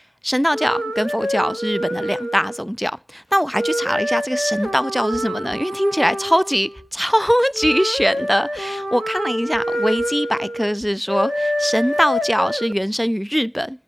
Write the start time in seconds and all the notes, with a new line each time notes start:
0.53 A4
0.68 A#4
0.82 A4
0.93 A#4
1.05 D5
1.18 C#5
1.37 A4
1.57 A#4
3.53 A#4
3.86 D5
4.29 D5
4.64 G4
4.97 A4
5.38 A4
5.45 G4
7.53 A4
7.94 C#5
8.19 D5
8.57 G4
9.01 A4
9.39 A4
9.51 A#4
11.08 C#5
11.29 D5
12.05 E5
12.21 D5
12.36 C#5
12.47 D5
12.58 A#4
12.68 A#4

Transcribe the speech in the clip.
神道教跟佛教是日本的两大宗教。那我还去查了一下，这个神道教是什么呢？因为听起来超级超级玄的。我看了一下维基百科，是说神道教是原生于日本。